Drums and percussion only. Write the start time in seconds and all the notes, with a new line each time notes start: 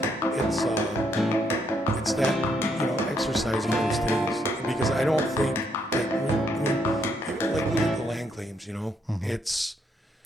0.03 cajon slap, clap
0.41 cajon bass, cajon slap
0.58 clap
0.77 cajon slap, clap
0.96 cajon bass, clap
1.13 clap
1.32 clap
1.50 cajon slap, clap
1.69 cajon slap, clap
1.88 cajon bass
2.24 cajon slap, clap
2.44 cajon bass
2.62 clap
2.80 clap
2.99 cajon slap, clap
3.35 cajon bass, cajon slap
3.72 cajon slap, clap
3.90 cajon bass, clap
4.08 cajon slap, clap
4.27 clap
4.45 cajon slap, clap
4.64 cajon slap, clap
4.81 cajon bass
5.00 clap
5.18 cajon slap, clap
5.37 cajon bass, clap
5.56 cajon slap, clap
5.92 cajon slap, clap
6.11 cajon slap, clap
6.29 cajon bass, clap
6.66 cajon slap, clap
6.85 cajon bass, clap
7.04 cajon slap, clap
7.22 clap
7.28 cajon slap
7.40 clap
7.54 cajon bass
7.66 cajon bass
7.77 cajon bass, clap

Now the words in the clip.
it's uh, it's that you know exercising those things because I don't think like we. I mean, even like look at the land claims. You know, it's